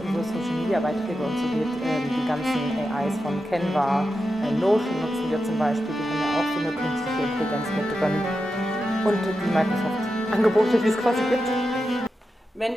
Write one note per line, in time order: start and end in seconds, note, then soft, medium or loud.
0.00 2.38 D3 medium
0.00 0.16 G3 medium
0.00 2.38 A3 medium
0.18 0.35 A3 medium
0.34 0.66 B3 medium
0.64 0.91 A3 medium
0.92 1.07 A3 medium
1.05 1.23 F#3 medium
1.22 1.54 B3 medium
1.52 1.67 A3 medium
1.65 1.79 B3 medium
1.82 2.07 C4 medium
2.09 2.36 B3 medium
2.38 7.07 D3 medium
2.38 7.07 A3 medium
2.38 2.56 C4 medium
2.54 2.70 B3 medium
2.69 2.97 A3 medium
2.97 3.14 G3 medium
3.13 3.26 A3 medium
3.27 3.40 G3 medium
3.57 3.83 F#3 medium
3.87 4.13 G3 medium
4.16 4.44 A3 medium
4.43 4.51 B3 medium
4.50 4.58 A3 medium
4.57 4.87 B3 medium
4.86 5.03 C4 medium
5.02 5.31 B3 medium
5.30 5.88 A3 medium
5.89 6.73 D4 loud
6.76 7.06 B3 medium
6.76 7.05 B3 medium
6.76 7.04 B4 medium
7.06 11.77 D3 medium
7.06 11.77 A3 medium
7.06 7.21 C4 medium
7.06 7.25 C4 medium
7.06 7.20 C5 medium
7.21 7.67 B3 medium
7.21 7.41 B3 medium
7.21 7.39 B4 medium
7.37 7.64 A3 medium
7.37 7.67 A4 medium
7.65 7.79 G3 medium
7.65 7.80 G3 medium
7.65 7.79 G4 medium
7.78 7.93 A3 medium
7.78 7.95 A3 medium
7.78 7.96 A4 medium
7.93 8.21 G3 medium
7.93 8.22 G3 medium
7.93 8.23 G4 medium
8.23 8.36 F#3 medium
8.23 8.52 F#3 medium
8.23 8.84 F#4 medium
8.52 8.83 G3 medium
8.52 8.73 G3 medium
8.76 8.84 B3 medium
8.81 9.42 A3 medium
8.81 9.11 A3 medium
8.81 9.42 A4 medium
9.12 9.43 F#3 medium
9.40 9.56 G3 medium
9.40 9.45 G3 medium
9.40 9.51 A3 medium
9.40 9.47 G4 medium
9.48 9.57 G3 medium
9.48 9.68 G4 medium
9.56 9.73 A3 medium
9.56 9.69 A3 medium
9.68 10.00 B3 medium
9.68 10.01 B3 medium
9.68 9.90 B4 medium
9.93 9.99 B4 medium
9.97 10.26 A3 medium
9.97 10.29 A3 medium
9.97 10.26 A4 medium
10.27 10.34 A3 medium
10.27 10.45 A3 medium
10.27 10.43 A4 medium
10.40 10.55 F#3 medium
10.40 10.57 F#4 medium
10.44 10.59 F#3 medium
10.56 10.84 B3 medium
10.56 10.87 B3 medium
10.56 10.86 B4 medium
10.85 10.93 A3 medium
10.85 11.01 A3 medium
10.85 11.01 A4 medium
11.00 11.12 B3 medium
11.00 11.16 B3 medium
11.00 11.16 B4 medium
11.13 11.42 C4 medium
11.13 11.72 C5 medium
11.17 11.44 C4 medium
11.43 11.74 B3 medium
11.43 11.75 B3 medium
11.72 11.87 C4 medium
11.72 12.05 C4 medium
11.72 11.86 C5 medium
11.77 12.07 D3 medium
11.77 12.07 A3 medium
11.87 12.02 B3 medium
11.87 12.02 B4 medium
12.01 12.07 A3 medium
12.01 12.07 A4 medium